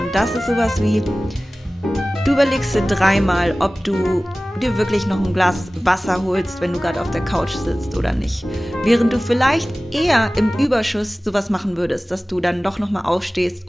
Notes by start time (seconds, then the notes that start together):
0.04 C#5, muted upright bass stroke
0.16 D#2 F3 A#3 D#4 G#4 C5 D#5, hi-hat pedal, ride
0.35 F5, ride
0.46 F2 G5
0.64 C5, kick
0.76 G2 F3 A#3 D#4 G#4 C5, hi-hat pedal, ride
0.94 ride
1.05 G#2 D#3 G#3 C#4 G4 A#4, ride
1.24 kick
1.34 C3, hi-hat pedal, ride
1.53 ride
1.65 F2
1.83 D#3 G#3 C#4 G4 A#4
1.95 G2 G5, hi-hat pedal, ride
2.14 E5, snare
2.24 F2 F5, ride
2.44 C5, snare
2.55 A#1 G#4, hi-hat pedal, ride
2.72 G3 C4 F4 A#4 C#5, ride
2.85 G#1 G4
3.04 C5, snare
3.14 C2 F3 A#3 D#4 G#4 C5, snare, hi-hat pedal
3.34 snare
3.45 D#2 F3 C4 C#4 D#4 G#4, kick, crash
3.64 kick
3.75 F2, hi-hat pedal, ride
3.92 F3 C4 C#4 D#4 G#4 A#4, snare, ride
4.03 G2 F4, ride
4.24 F4
4.34 G#2 G4, hi-hat pedal, ride
4.51 G#4
4.64 A#2 A#4, ride
4.83 snare
4.95 G#2, hi-hat pedal, ride
5.12 G3 C#4 D#4 F4 A#4, muted upright bass stroke, ride
5.24 G2, ride
5.43 G3 C#4 D#4 F4 A#4
5.55 F2, hi-hat pedal, ride
5.73 snare, ride
5.84 D#2, ride
6.03 G3 C#4 D#4 F4 A#4
6.14 D2, hi-hat pedal, ride
6.34 G#4
6.45 C#2 C#4, ride
6.74 C2 D#4, hi-hat pedal, ride
6.93 F4, snare
7.04 A#1 G3 C#4 D#4 F4 G4 A#4, ride
7.23 kick
7.35 G1, hi-hat pedal, ride
7.45 snare
7.52 F3 C4 C#4 D#4 G#4, snare
7.64 C2, ride
7.83 ride
7.94 A#1, hi-hat pedal, ride
8.12 ride
8.23 C2, ride
8.34 G#1
8.42 G1 F3 A#3 D#4 G#4 C5
8.54 D#2, hi-hat pedal, ride
8.72 F3 A#3 D#4 G#4 C5, ride
8.84 F2 G4, ride
9.03 G#3 C#4 G4 C5 D#5
9.14 G2 G#4, hi-hat pedal, ride
9.32 A#4, ride
9.44 G#2 F3 A#3 D#4 G#4 C5, ride
9.63 snare
9.74 C3, hi-hat pedal, ride
9.97 C#5
10.05 G#2 G#4, ride
10.34 G2 A#4, hi-hat pedal, ride
10.53 G#3 C#4 G4 C5 D#5, ride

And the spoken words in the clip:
Und das ist sowas wie, du überlegst dir dreimal, ob du dir wirklich noch ein Glas Wasser holst, wenn du gerade auf der Couch sitzt oder nicht. Während du vielleicht eher im Überschuss sowas machen würdest, dass du dann doch nochmal aufstehst,